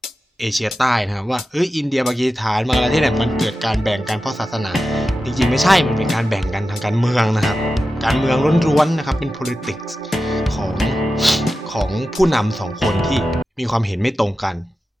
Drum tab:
HH |x---x---x---x---|x---x---x---x---|x---x---x---x---|x---x---x---x---|
SD |----------------|----o-------o---|----o-------o---|----o----o--o---|
T1 |----------------|----------------|----------------|----------------|
T2 |----------------|----------------|----------------|----------------|
FT |----------------|----------------|----------------|----------------|
BD |----------------|o-----o-------o-|o-----o-------o-|o-----o-------o-|

HH |x---x---x-------|
SD |----o----o--o---|
T1 |-------------o--|
T2 |--------------o-|
FT |---------------o|
BD |o-----o---------|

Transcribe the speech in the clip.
เอเชียใต้นะครับว่าเฮ้ยอินเดียปากีสถานบางประเทศเนี่ยมันเกิดการแบ่งกันเพราะศาสนาจริงๆ ไม่ใช่มันเป็นการแบ่งกันทางการเมืองนะครับการเมือง ล้วนๆนะครับเป็น politics ของของผู้นำสองคนที่มีความเห็นไม่ตรงกัน